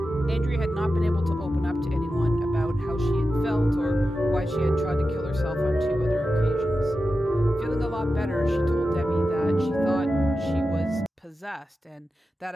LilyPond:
<<
  \new Staff \with { instrumentName = "Pipe organ" } { \time 4/4 \key d \phrygian \tempo 4 = 87 << { r1 | r16 g'8 a'16 bes'8 c''8 d''8 g'8 a'16 bes'8 c''16 | d''16 ees''8 d''16 c''16 bes'8 a'16 r16 g'8 a'16 bes'4 | d''16 c''16 bes'16 a'4~ a'16 cis''8 e''4. | } \\ { a'16 bes'8 a'16 g'16 f'8 e'16 d'16 d'8 e'16 f'4 | g'16 f'16 ees'16 d'4~ d'16 fis'8 a'4. | fis'4 a'4 g'8 f'8 ees'8 d'16 c'16 | f'4 e'8 d'16 c'16 cis'4 cis'8 a8 | } >> }
  \new Staff \with { instrumentName = "Pipe organ" } { \clef bass \time 4/4 \key d \phrygian <cis, cis>4 <e, e>4 <d, d>8 <c, c>8 <bes,, bes,>8 <a,, a,>16 <g,, g,>16 | <bes,, bes,>4 <a,, a,>8 <g,, g,>8 <fis,, fis,>8 <ees, ees>8 <d, d>8 <c, c>8 | <d, d>8 <bes,, bes,>8 <a,, a,>8 <fis,, fis,>8 <g,, g,>8 <a,, a,>8 <bes,, bes,>8 <d, d>8 | <d, d>16 <d, d>8 <e, e>16 <f, f>8 <g, g>8 a8 <d, d>8 <e, e>16 <f, f>8 <g, g>16 | }
>>